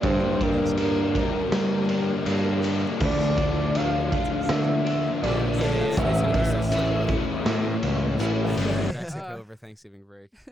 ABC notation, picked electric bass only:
X:1
M:4/4
L:1/8
Q:1/4=81
K:Dm
V:1 name="Picked electric bass" clef=bass
G,,4 G,2 G,,2 | D,,4 D,2 B,,,2 | A,,,4 A,, ^C,, A,,, G,,, |]